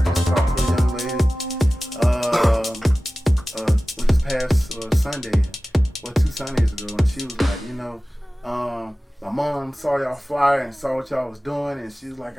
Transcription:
Already playing: C4
0.05 F2, clap, closed hi-hat, cabasa
0.16 F2, cross-stick, open hi-hat, cabasa
0.26 F2, closed hi-hat, cabasa
0.37 kick, cross-stick, clap, closed hi-hat, cabasa
0.47 F1, closed hi-hat, cabasa
0.57 F1, cross-stick, open hi-hat, cabasa
0.68 F2, closed hi-hat, cabasa
0.78 kick, closed hi-hat, cabasa
0.88 closed hi-hat, cabasa
0.99 closed hi-hat, cabasa
1.09 closed hi-hat, cabasa
1.20 kick, closed hi-hat, cabasa
1.30 closed hi-hat, cabasa
1.40 closed hi-hat, cabasa
1.50 closed hi-hat, cabasa
1.60 kick, closed hi-hat, cabasa
1.71 closed hi-hat, cabasa
1.81 closed hi-hat, cabasa
1.92 closed hi-hat, cabasa
2.02 kick, closed hi-hat, cabasa
2.12 closed hi-hat, cabasa
2.23 closed hi-hat, cabasa
2.33 closed hi-hat, cabasa
2.43 kick, closed hi-hat, cabasa
2.53 closed hi-hat, cabasa
2.64 closed hi-hat, cabasa
2.75 closed hi-hat, cabasa
2.85 kick, closed hi-hat, cabasa
2.95 closed hi-hat, cabasa
3.06 closed hi-hat, cabasa
3.16 closed hi-hat, cabasa
3.26 kick, closed hi-hat, cabasa
3.37 closed hi-hat, cabasa
3.47 closed hi-hat, cabasa
3.57 closed hi-hat, cabasa
3.68 kick, closed hi-hat, cabasa
3.78 closed hi-hat, cabasa
3.89 closed hi-hat, cabasa
3.99 closed hi-hat, cabasa
4.09 kick, closed hi-hat
4.20 closed hi-hat
4.30 closed hi-hat
4.40 closed hi-hat
4.51 kick, closed hi-hat
4.61 closed hi-hat
4.71 closed hi-hat
4.82 closed hi-hat
4.92 kick, closed hi-hat
5.02 closed hi-hat
5.13 closed hi-hat
5.23 closed hi-hat
5.33 kick, closed hi-hat
5.44 closed hi-hat
5.54 closed hi-hat
5.64 closed hi-hat
5.75 kick, closed hi-hat
5.85 closed hi-hat
5.95 closed hi-hat
6.06 closed hi-hat
6.16 kick, closed hi-hat
6.26 closed hi-hat
6.37 closed hi-hat
6.47 closed hi-hat
6.57 kick, closed hi-hat
6.68 closed hi-hat
6.78 closed hi-hat
6.88 closed hi-hat
6.99 kick, closed hi-hat
7.09 closed hi-hat
7.20 closed hi-hat
7.30 closed hi-hat
7.40 kick, snare, open hi-hat

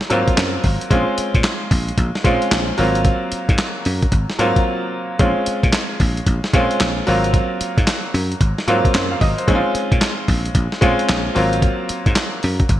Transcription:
Already playing: F#3 A#3 C4 F4
0.01 snare
0.10 G#2 F#3 A#3 C4 F4, closed hi-hat
0.28 kick, closed hi-hat
0.37 F#2, snare, clap, closed hi-hat
0.64 G#1, kick, open hi-hat
0.81 closed hi-hat
0.90 A#1 G#3 C4 C#4 F4, kick, closed hi-hat
1.18 muted slap bass stroke, closed hi-hat
1.34 A#2, kick, closed hi-hat
1.44 snare, clap, closed hi-hat
1.71 A#1, kick, open hi-hat
1.89 closed hi-hat
1.98 A#1, kick, closed hi-hat
2.15 snare
2.24 A#2 G#3 C4 C#4 F4, kick, closed hi-hat
2.42 closed hi-hat
2.51 A#1, snare, clap, closed hi-hat
2.78 G#1 F#3 A#3 C4 F4, open hi-hat
2.95 closed hi-hat
3.05 kick, closed hi-hat
3.32 muted slap bass stroke, closed hi-hat
3.49 G#2, kick, closed hi-hat
3.58 snare, clap, closed hi-hat
3.85 F#2, open hi-hat
4.02 kick, closed hi-hat
4.12 G#1, kick, closed hi-hat
4.30 snare
4.39 G#2 F#3 A#3 C4 F4, closed hi-hat
4.56 kick, closed hi-hat
5.19 A#1 G#3 C4 C#4 F4, kick, closed hi-hat
5.46 muted slap bass stroke, closed hi-hat
5.63 A#2, kick, closed hi-hat
5.73 snare, clap, closed hi-hat
6.00 A#1, kick, open hi-hat
6.17 closed hi-hat
6.26 A#1, kick, closed hi-hat
6.44 snare
6.53 A#2 G#3 C4 C#4 F4, kick, closed hi-hat
6.71 closed hi-hat
6.80 A#1, snare, clap, closed hi-hat
7.07 G#1 F#3 A#3 C4 F4, open hi-hat
7.24 closed hi-hat
7.34 kick, closed hi-hat
7.61 muted slap bass stroke, closed hi-hat
7.78 G#2, kick, closed hi-hat
7.87 snare, clap, closed hi-hat
8.14 F#2, open hi-hat
8.32 closed hi-hat
8.41 G#1, kick, closed hi-hat
8.58 snare
8.67 G#2 F#3 A#3 C4 F4, closed hi-hat
8.85 kick, closed hi-hat
8.94 F#2 C5, snare, clap, closed hi-hat
9.11 F5
9.21 G#1 D#5, kick, open hi-hat
9.38 C5, closed hi-hat
9.48 A#1 G#3 C4 C#4 D#4, kick, closed hi-hat
9.55 F4
9.75 muted slap bass stroke, closed hi-hat
9.92 A#2, kick, closed hi-hat
10.01 snare, clap, closed hi-hat
10.28 A#1, kick, open hi-hat
10.46 closed hi-hat
10.55 A#1, kick, closed hi-hat
10.72 snare
10.81 A#2 G#3 C4 C#4 F4, kick, closed hi-hat
10.99 closed hi-hat
11.09 A#1, snare, clap, closed hi-hat
11.35 G#1 F#3 A#3 C4 F4, open hi-hat
11.53 closed hi-hat
11.62 kick, closed hi-hat
11.89 muted slap bass stroke, closed hi-hat
12.06 G#2, kick, closed hi-hat
12.16 snare, clap, closed hi-hat
12.43 F#2, open hi-hat
12.60 kick, closed hi-hat
12.69 G#1, kick, closed hi-hat

